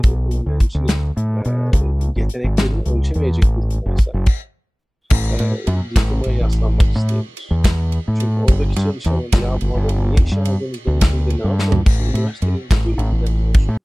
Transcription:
0.03 fingered electric bass B1, kick, closed hi-hat
0.31 closed hi-hat
0.46 fingered electric bass D2
0.60 kick, closed hi-hat
0.75 fingered electric bass D2
0.88 snare, closed hi-hat
1.17 fingered electric bass A2, closed hi-hat
1.45 fingered electric bass B2, closed hi-hat
1.73 fingered electric bass C#2, kick, closed hi-hat
2.01 closed hi-hat
2.16 fingered electric bass G#1
2.29 closed hi-hat
2.44 fingered electric bass G#1
2.57 snare, closed hi-hat
2.86 fingered electric bass C#2, closed hi-hat
3.14 fingered electric bass E2, closed hi-hat
3.42 fingered electric bass A1, kick, closed hi-hat
3.70 closed hi-hat
3.86 fingered electric bass F#1
3.98 kick, closed hi-hat
4.14 fingered electric bass F#1
4.26 kick, crash
5.10 fingered electric bass A1, kick, crash
5.39 fingered electric bass A2, ride
5.67 fingered electric bass F#2, ride
5.96 fingered electric bass A1, kick, snare, ride
6.24 fingered electric bass A1, ride
6.41 fingered electric bass A1
6.53 ride
6.80 fingered electric bass G#1, kick, ride
6.96 fingered electric bass A2
7.09 ride
7.37 ride
7.51 fingered electric bass E2
7.64 kick, snare, ride
7.92 ride
8.08 fingered electric bass A2
8.20 ride
8.48 fingered electric bass G1, kick, ride
8.76 fingered electric bass G2, ride
9.04 fingered electric bass E2, ride
9.32 fingered electric bass G1, kick, snare, ride
9.61 fingered electric bass G1, ride
9.75 fingered electric bass G1
9.89 ride
10.17 fingered electric bass E1, kick, ride
10.32 fingered electric bass G2
10.45 ride
10.74 ride
10.87 fingered electric bass D2
11.01 kick, snare, ride
11.30 ride
11.44 fingered electric bass G2
11.59 snare
11.72 floor tom
11.86 fingered electric bass A1, kick, crash
12.14 fingered electric bass A2, ride
12.42 fingered electric bass F#2, ride
12.70 fingered electric bass A1, kick, snare, ride
12.98 fingered electric bass A1, ride
13.12 fingered electric bass A1
13.26 ride
13.54 fingered electric bass G#1, kick, ride
13.69 fingered electric bass A2

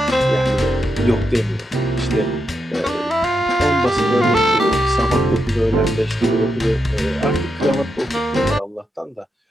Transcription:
Already playing: upright bass D2, tenor saxophone D4
0.07 snare, ride
0.12 tenor saxophone C4
0.19 upright bass C2, hi-hat pedal
0.45 snare, ride
0.58 upright bass F1, upright piano E3 D4 G4 A4 A#4, snare, hi-hat pedal, ride
0.83 kick, ride
0.96 upright bass G1, upright piano E3 A3 D4 G4 A#4, ride
1.22 kick
1.35 upright bass A1, hi-hat pedal, ride
1.59 ride
1.71 upright bass C2, upright piano C3 F3 A#3 E4 G4, hi-hat pedal, ride
1.97 snare, ride
2.09 upright bass D2, upright piano C3 F3 A#3 E4 G4, ride
2.48 upright bass E2, hi-hat pedal, ride
2.73 snare
2.83 upright bass F2, tenor saxophone C#4, hi-hat pedal, ride
2.88 tenor saxophone D4
3.11 tenor saxophone E4, ride
3.22 upright bass G2, tenor saxophone F4, ride
3.46 muted upright bass stroke, snare
3.59 upright bass F2, hi-hat pedal, ride
3.85 tenor saxophone G4, snare
3.96 upright bass A2, upright piano D#3 G#3 C#4 F#4 A#4, hi-hat pedal, ride
4.21 upright piano D3 G3 C4 F4 A4, tenor saxophone F4, ride
4.34 upright bass D2, tenor saxophone A4, ride
4.60 upright piano E3 A3 D4 G4 A#4, tenor saxophone G4
4.71 upright bass C2, hi-hat pedal, ride
4.98 snare
5.09 upright bass F1, upright piano D3 G3 C4 F4 A4, hi-hat pedal, ride
5.36 ride
5.47 upright bass G1, ride
5.72 upright piano D3 G3 C4 F4 A4
5.84 upright bass A1, hi-hat pedal, ride
6.10 ride
6.21 upright bass A#1, upright piano C3 F3 A#3 E4 G4, hi-hat pedal
6.60 upright bass C2, snare, ride
6.85 kick, ride
6.97 upright bass D2, hi-hat pedal, ride
7.21 upright piano D3 G3 C4 F4 A4, ride
7.34 upright bass E2, ride
7.59 upright piano D#3 G#3 D4 G4 C5, snare
7.70 upright bass F2, ride
7.95 muted upright bass stroke, snare
8.07 upright bass D#2, hi-hat pedal, ride
8.14 tenor saxophone A#3
8.33 upright piano D3 G3 C4 F4 A#4, tenor saxophone C4, snare, ride
8.43 upright bass G#1, hi-hat pedal, ride
8.50 tenor saxophone D4

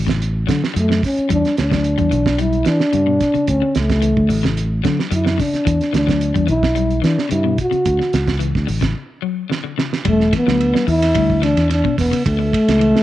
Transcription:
Already playing: fingered electric bass A1
0.07 clean electric guitar C#3, kick, snare, closed hi-hat
0.22 closed hi-hat
0.47 fingered electric bass D3, clean electric guitar F#3, kick, snare, closed hi-hat
0.64 snare
0.74 fingered electric bass F#2, clean electric guitar D3, closed hi-hat
0.78 trombone A3
0.89 clean electric guitar D3, snare
1.03 trombone C#4, kick, snare, open hi-hat
1.18 muted fingered electric bass stroke, closed hi-hat
1.29 fingered electric bass E2, clean electric guitar G3, trombone D4, kick, closed hi-hat
1.45 snare, closed hi-hat
1.57 fingered electric bass D2, trombone D4, snare, closed hi-hat
1.71 clean electric guitar F#3, kick, snare, closed hi-hat
1.84 closed hi-hat
1.98 fingered electric bass E2, clean electric guitar G3, kick, closed hi-hat
2.11 fingered electric bass B1, clean electric guitar E3, closed hi-hat
2.26 kick, snare
2.38 clean electric guitar G3, trombone E4, closed hi-hat
2.53 closed hi-hat
2.65 fingered electric bass E3, trombone D4, muted clean electric guitar stroke, snare, closed hi-hat
2.80 snare
2.93 fingered electric bass G2, clean electric guitar C#3, closed hi-hat
3.07 clean electric guitar B2
3.21 kick, snare, closed hi-hat
3.34 clean electric guitar C#3, muted fingered electric bass stroke, closed hi-hat
3.47 fingered electric bass D2, trombone C#4, kick, closed hi-hat
3.62 clean electric guitar D3
3.75 fingered electric bass C#2, trombone A3, snare, closed hi-hat
3.89 kick, snare, closed hi-hat
4.02 clean electric guitar E3, closed hi-hat
4.17 fingered electric bass D2, kick
4.29 fingered electric bass A1, clean electric guitar D3, open hi-hat
4.43 clean electric guitar C#3, kick, snare, closed hi-hat
4.57 closed hi-hat
4.84 fingered electric bass D3, clean electric guitar F#3, kick, snare, closed hi-hat
4.99 snare
5.11 fingered electric bass F#2, clean electric guitar D3, trombone E4, closed hi-hat
5.25 clean electric guitar D3, snare
5.38 clean electric guitar C#3, trombone D4, kick, snare, open hi-hat
5.53 muted fingered electric bass stroke, snare, closed hi-hat
5.65 fingered electric bass E2, clean electric guitar E3, kick, closed hi-hat
5.81 snare, closed hi-hat
5.93 fingered electric bass D2, clean electric guitar E3, trombone D4, snare, closed hi-hat
6.07 clean electric guitar F#3, kick, snare, closed hi-hat
6.21 closed hi-hat
6.34 fingered electric bass E2, clean electric guitar G3, kick, closed hi-hat
6.47 fingered electric bass B1, clean electric guitar E3, trombone E4, closed hi-hat
6.63 kick, snare
6.75 clean electric guitar G3, closed hi-hat
6.91 closed hi-hat
7.02 clean electric guitar E3, fingered electric bass E3, trombone D4, snare, closed hi-hat
7.18 snare
7.29 fingered electric bass G2, clean electric guitar C#3, trombone E4, closed hi-hat
7.44 clean electric guitar B2
7.58 trombone F#4, kick, closed hi-hat
7.71 clean electric guitar C#3, muted fingered electric bass stroke, closed hi-hat
7.85 fingered electric bass D2, kick, closed hi-hat
7.99 clean electric guitar D3, snare
8.13 fingered electric bass C#2, snare, closed hi-hat
8.27 kick, snare, closed hi-hat
8.39 clean electric guitar E3, closed hi-hat
8.55 fingered electric bass D2, kick, snare
8.67 fingered electric bass A1, clean electric guitar D3, open hi-hat
8.81 clean electric guitar C#3, kick, snare, closed hi-hat
9.22 clean electric guitar F#3
9.50 clean electric guitar D3, snare
9.64 clean electric guitar D3
9.78 clean electric guitar C#3, snare
9.93 snare
10.05 fingered electric bass E1, clean electric guitar G3, trombone A3, kick, ride bell
10.20 snare
10.33 clean electric guitar E3, kick, snare, ride bell
10.37 trombone B3
10.47 fingered electric bass D2, clean electric guitar F#3, snare
10.61 ride bell
10.74 clean electric guitar G3, snare
10.87 fingered electric bass E2, clean electric guitar E3, trombone E4, open hi-hat
11.02 snare, ride bell
11.15 fingered electric bass D2, clean electric guitar G3, kick, ride bell
11.30 kick
11.42 clean electric guitar E3, trombone D4, snare, ride bell
11.57 fingered electric bass E2, snare, ride bell
11.70 trombone D4, muted clean electric guitar stroke, snare, ride bell
11.84 clean electric guitar B2, kick
11.98 fingered electric bass E1, trombone B3, kick, snare, open hi-hat
12.11 clean electric guitar C#3, ride bell
12.26 fingered electric bass D2, trombone A3, kick, ride bell
12.39 clean electric guitar D3
12.53 kick, ride bell
12.68 fingered electric bass C#2, snare, ride bell
12.79 clean electric guitar E3, ride bell
12.96 snare

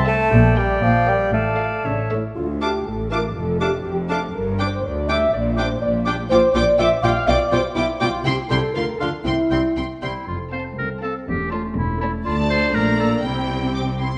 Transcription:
Already playing: double bass section C2, cello section C3, clarinet E5, oboe A5
0.07 bassoon A3, viola section A4, french horn section A4 C5, violin section E5 A5, flute A5
0.31 double bass section A#1, cello section A#2, clarinet D5, oboe G5
0.57 bassoon G3, french horn section G4 D5, viola section A#4, violin section D5 G5, flute G5
0.82 double bass section A#1, cello section A#2, bassoon F3, flute F5
1.07 bassoon G3, french horn section G4 D5, viola section A#4, violin section D5 G5, flute G5
1.32 double bass section A1, cello section A2, bassoon A3, clarinet D5, oboe F5, flute A5
1.59 french horn section F4 D5, viola section A4, violin section D5 F5
1.85 double bass section A1, cello section C#3, french horn section D4, clarinet C#5, oboe E5
2.11 cello section A2, french horn section E4 A4 C#5, viola section A4, violin section C#5 E5
2.36 cello section D2, double bass section D2, french horn section F4
2.60 bassoon A3, clarinet D4, viola section F4, french horn section G4, oboe F5, violin section A5 D6, flute D6
2.86 double bass section A1, cello section A2, french horn section A4
3.11 bassoon A3, clarinet D4, viola section F4, french horn section A#4, oboe F5, violin section A5 D6, flute D6
3.35 double bass section F1, cello section F2, french horn section A4
3.60 bassoon A3, clarinet D4, viola section D4, french horn section G4, oboe F5, violin section A5 D6, flute D6
3.84 double bass section F1, cello section F2, french horn section G4
4.09 bassoon A3, clarinet D4, viola section D4, french horn section A4, oboe F5, violin section A5 D6, flute D6
4.34 double bass section G1, cello section G2, french horn section A#4
4.59 bassoon G3, clarinet D4, viola section D4, french horn section C5, violin section G5 D6, oboe G5, flute D6
4.84 cello section D2, double bass section D2, french horn section D5
5.08 bassoon G3, clarinet D4, viola section D4, french horn section E5, violin section G5 D6, oboe G5, flute D6
5.33 double bass section A#1, cello section A#2, french horn section D5
5.56 bassoon G3, clarinet D4, viola section D4, french horn section C5, oboe G5, violin section G5 D6, flute D6
5.82 double bass section A#1, cello section A#2, french horn section D5
6.05 bassoon G3, clarinet D4, viola section D4, oboe G5, violin section G5 D6, flute D6
6.30 double bass section A#1, cello section A#2, viola section F4, french horn section C5, violin section G5 D6
6.53 double bass section A#1, cello section A#2, bassoon G3, viola section F4, clarinet F4, french horn section D5, oboe G5, violin section G5 D6, flute D6
6.79 double bass section A#1, cello section A#2, viola section F4, french horn section E5, violin section G5 D6
7.02 double bass section A#1, cello section A#2, bassoon G3, clarinet F4, viola section F4, french horn section F5, oboe G5, violin section G5 D6, flute D6
7.27 double bass section B1, cello section B2, viola section F4, french horn section D5, violin section G5 D6
7.50 double bass section B1, cello section B2, bassoon G3, clarinet F4, viola section F4, french horn section C5, oboe G5, violin section G5 D6, flute D6
7.75 double bass section B1, cello section B2, french horn section E4, viola section F4, violin section G5 D6
8.00 double bass section B1, cello section B2, bassoon G3, french horn section F4, clarinet F4, viola section F4, oboe G5, violin section G5 D6, flute D6
8.24 double bass section C2, cello section C3, viola section E4, french horn section G4, violin section G5 C6
8.49 double bass section C2, cello section C3, bassoon G3, clarinet E4, viola section E4, french horn section A4, violin section G5 C6, oboe G5, flute C6
8.74 double bass section D2, cello section D3, viola section F4, french horn section A#4, violin section F5 C6
8.99 double bass section D2, cello section D3, bassoon D3, clarinet D4, viola section F4, french horn section A4, oboe F5, violin section F5 C6, flute C6
9.24 double bass section C2, cello section C3, viola section C4, french horn section E4, violin section G5 C6
9.51 double bass section C2, cello section C3, bassoon G3, viola section C4, clarinet C4, oboe G5, violin section G5 C6, flute C6
9.77 double bass section C2, cello section C3, viola section C4, violin section G5 C6
10.02 double bass section C2, cello section C3, bassoon G3, viola section C4, clarinet E4, oboe G5, violin section G5 C6, flute C6
10.28 double bass section F1, cello section F2, french horn section C4 A4, clarinet F4
10.53 viola section C4, clarinet C5, violin section F5 A5
10.78 cello section C2, double bass section C2, clarinet A#4
11.03 viola section C4, clarinet A4, violin section F5 A5
11.27 double bass section E1, cello section E2, french horn section A3 C#4, clarinet G4
11.51 viola section A3, clarinet F4, violin section C#5 A5
11.76 double bass section E1, cello section E2, clarinet E4
12.01 viola section A3, clarinet E4, violin section C#5 A5
12.25 cello section D2, double bass section D2, viola section A3, french horn section D4, clarinet F4, violin section D5 A5
12.50 clarinet C5
12.74 double bass section A#1, cello section A#2, viola section A3, clarinet A#4, violin section D5 A#5
13.00 viola section A#3, clarinet A4
13.23 double bass section C2, cello section C3, french horn section G3 C4, viola section C4, clarinet E4, violin section G5
13.75 violin section D6
14.00 clarinet E4, violin section C6

